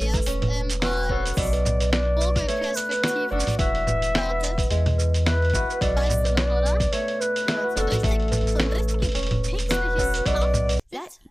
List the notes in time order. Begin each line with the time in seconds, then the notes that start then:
Already playing: A1 A3 C#4 F#4 A4 B4
0.14 B4, kick, open hi-hat, shaker
0.26 E1 C#4, open hi-hat, shaker
0.41 B4, open hi-hat, low conga
0.70 open hi-hat, shaker
0.81 F#4 B4, snare, open hi-hat, shaker
1.09 C#4 F#4 A4 B4, kick
1.26 open hi-hat, shaker
1.37 B1 B2 A4 D5, kick, open hi-hat, shaker
1.53 B4, open hi-hat
1.65 low conga, shaker
1.80 B4, open hi-hat, shaker
1.92 D4 D5, snare, open hi-hat, shaker
2.20 B4, shaker
2.36 kick, open hi-hat, shaker
2.48 A3 B4 C#5, open hi-hat, shaker
2.64 open hi-hat
2.76 B4, shaker
2.91 B4, open hi-hat, shaker
3.04 F#4, snare, open hi-hat, shaker
3.20 B4
3.31 F#1 D4 F#4 A4 D5
3.40 shaker
3.47 open hi-hat, low conga, shaker
3.58 E1 E3 F#4 B4 E5, kick, open hi-hat, shaker
3.75 open hi-hat
3.87 B4, low conga, shaker
4.02 open hi-hat, shaker
4.15 B3, snare, open hi-hat, shaker
4.30 B4
4.43 shaker
4.58 B4, kick, open hi-hat, shaker
4.70 E2 G#3, open hi-hat, shaker
4.86 open hi-hat, low conga
4.98 B4, shaker
5.14 open hi-hat, shaker
5.25 E4 B4, snare, open hi-hat, shaker
5.42 open hi-hat
5.45 open hi-hat
5.50 G#1 B3, kick, open hi-hat
5.54 E4 F#4, shaker
5.69 B4, shaker
5.81 B1 B2 A4 B4 D5, kick, open hi-hat, shaker
5.97 open hi-hat
6.00 open hi-hat
6.03 open hi-hat
6.06 open hi-hat, low conga, shaker
6.25 B4, open hi-hat, shaker
6.37 D4 D5, snare, open hi-hat, shaker
6.52 B4
6.66 shaker
6.80 kick, open hi-hat, shaker
6.92 A3 B4 C#5, open hi-hat, shaker
7.08 open hi-hat
7.20 B4, shaker
7.36 open hi-hat, shaker
7.48 E4, snare, open hi-hat, shaker
7.63 F#4 B4
7.76 F#1 D4 F#4 A4, shaker
7.91 B4, open hi-hat, low conga, shaker
8.03 A1 A3 A4, kick, open hi-hat, shaker
8.20 open hi-hat
8.22 open hi-hat
8.28 B4, open hi-hat
8.32 open hi-hat, low conga, shaker
8.37 open hi-hat
8.41 open hi-hat
8.47 open hi-hat, shaker
8.58 C#4 B4, snare, open hi-hat, shaker
8.88 shaker
9.01 B4, kick, open hi-hat, shaker
9.06 open hi-hat
9.09 open hi-hat
9.12 E1 C#4, open hi-hat
9.15 open hi-hat, shaker
9.19 open hi-hat
9.23 open hi-hat
9.27 B4, open hi-hat
9.31 open hi-hat, low conga
9.44 shaker
9.59 open hi-hat, shaker
9.69 F#4 B4, snare, open hi-hat, shaker
9.97 C#4 F#4 A4 B4, kick, shaker
10.14 open hi-hat, shaker
10.26 B1 B2 A4 D5, kick, open hi-hat, shaker
10.41 B4, open hi-hat
10.54 low conga, shaker
10.69 B4, open hi-hat, shaker
10.72 shaker
10.76 shaker